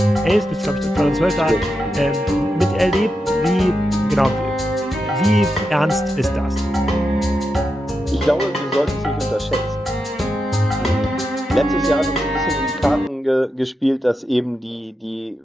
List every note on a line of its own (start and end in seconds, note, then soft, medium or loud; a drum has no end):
0.00 0.31 G#3 loud
0.00 0.67 G#3 medium
0.00 0.30 C4 medium
0.00 1.04 D#4 medium
0.00 0.62 G4 medium
0.00 0.94 G4 medium
0.00 0.94 C5 medium
0.15 0.25 G#1 loud
0.15 low woodblock medium
0.15 shaker soft
0.29 0.97 G3 medium
0.29 2.10 C4 medium
0.29 kick medium
0.29 cross-stick medium
0.29 shaker soft
0.63 0.87 D#1 medium
0.63 1.29 G4 medium
0.63 shaker medium
0.82 shaker medium
0.95 1.38 G1 loud
0.95 2.27 G2 medium
0.95 1.94 A#3 loud
0.95 3.57 D#4 medium
0.95 3.25 A#4 medium
0.95 3.57 C#5 medium
0.95 3.57 G5 medium
0.95 kick medium
0.95 low woodblock medium
0.95 shaker soft
1.29 3.59 G4 medium
1.29 cross-stick soft
1.29 shaker medium
1.47 1.87 G1 loud
1.47 shaker medium
1.62 2.93 A#3 medium
1.62 kick loud
1.62 cross-stick medium
1.62 shaker soft
1.80 low woodblock medium
1.94 2.07 G1 medium
1.94 2.56 A#3 medium
1.94 shaker medium
2.14 shaker soft
2.27 2.40 G1 medium
2.27 3.65 G2 medium
2.27 kick loud
2.27 shaker soft
2.60 2.73 G2 medium
2.60 4.31 C#4 medium
2.60 low woodblock medium
2.60 shaker medium
2.78 2.89 G1 loud
2.78 shaker soft
2.93 4.87 A#3 medium
2.93 kick medium
2.93 cross-stick medium
2.93 shaker medium
3.26 3.50 D#1 medium
3.26 3.62 A#3 medium
3.26 4.54 A#4 medium
3.26 shaker medium
3.44 low woodblock medium
3.44 shaker medium
3.59 4.01 G#1 medium
3.59 5.66 G#3 medium
3.59 4.28 G#3 loud
3.59 6.21 G4 medium
3.59 5.90 G4 medium
3.59 6.21 C5 medium
3.59 kick medium
3.59 shaker soft
3.92 6.31 D#4 medium
3.92 shaker medium
4.10 4.51 G#1 medium
4.10 cross-stick soft
4.10 shaker medium
4.25 5.24 C4 medium
4.25 4.95 C4 loud
4.25 kick loud
4.25 cross-stick medium
4.25 low woodblock medium
4.25 shaker soft
4.58 4.71 G#1 medium
4.58 shaker medium
4.77 shaker soft
4.91 5.04 G#1 medium
4.91 5.61 D#4 loud
4.91 kick medium
4.91 shaker soft
5.09 low woodblock medium
5.24 5.37 G#2 medium
5.24 5.57 C4 medium
5.24 shaker medium
5.43 5.53 G#1 loud
5.43 shaker soft
5.45 shaker soft
5.50 shaker soft
5.53 shaker soft
5.55 kick medium
5.55 cross-stick loud
5.55 shaker soft
5.57 5.67 G3 medium
5.57 7.38 C4 medium
5.57 shaker soft
5.66 5.76 G#3 medium
5.75 6.24 G3 medium
5.89 6.14 D#1 medium
5.89 6.30 G4 medium
5.89 low woodblock medium
5.89 shaker medium
6.09 shaker medium
6.23 6.65 C#2 medium
6.23 7.54 C#3 medium
6.23 8.18 G#3 loud
6.23 8.19 F4 medium
6.23 8.53 G#4 medium
6.23 8.19 C#5 medium
6.23 8.19 A#5 medium
6.23 kick medium
6.23 shaker soft
6.56 8.95 F4 medium
6.56 cross-stick soft
6.56 shaker medium
6.74 7.15 C#2 loud
6.74 low woodblock medium
6.74 shaker medium
6.88 7.60 F3 medium
6.88 kick loud
6.88 cross-stick medium
7.22 7.35 C#2 loud
7.22 shaker medium
7.41 shaker medium
7.54 7.67 C#2 medium
7.54 8.92 C#3 medium
7.54 kick medium
7.54 low woodblock medium
7.54 shaker medium
7.88 8.01 G#1 medium
7.88 9.81 A#3 medium
7.88 shaker medium
8.06 8.21 C#2 loud
8.06 shaker medium
8.21 8.92 F3 medium
8.21 cross-stick medium
8.40 cross-stick medium
8.55 9.91 G#4 medium
8.55 cross-stick medium
8.72 cross-stick medium
8.87 9.29 G#1 loud
8.87 10.18 G#3 medium
8.87 kick loud
8.87 shaker soft
9.05 low woodblock medium
9.20 9.53 C4 medium
9.20 shaker medium
9.39 9.79 G#1 medium
9.39 shaker medium
9.53 10.85 C4 medium
9.53 cross-stick medium
9.53 shaker soft
9.86 9.99 G#1 loud
9.86 10.21 A#3 medium
9.86 low woodblock medium
9.86 shaker medium
10.05 shaker medium
10.19 10.32 G#1 medium
10.19 11.56 G#3 medium
10.19 11.53 C4 loud
10.19 kick medium
10.19 shaker medium
10.52 10.65 G#2 medium
10.52 12.15 D#4 medium
10.52 shaker medium
10.70 10.86 G#1 loud
10.70 low woodblock medium
10.70 shaker medium
10.85 10.97 G#2 medium
10.85 11.89 C4 medium
10.85 cross-stick loud
10.85 shaker medium
11.04 kick medium
11.17 12.59 G4 medium
11.17 shaker medium
11.37 shaker medium
11.50 11.92 G1 loud
11.50 12.82 G2 medium
11.50 12.18 C#4 loud
11.50 kick loud
11.50 low woodblock medium
11.50 shaker medium
11.83 13.07 C#4 medium
11.83 cross-stick soft
11.83 shaker medium
12.02 12.42 G1 medium
12.02 shaker medium
12.16 13.07 A#3 medium
12.16 12.81 D#4 loud
12.16 cross-stick loud
12.16 shaker soft
12.35 low woodblock medium
12.49 12.62 G1 loud
12.49 shaker medium
12.68 shaker medium
12.81 12.95 G1 loud
12.81 13.07 G2 medium
12.81 13.07 A#3 loud
12.81 kick loud
12.81 shaker medium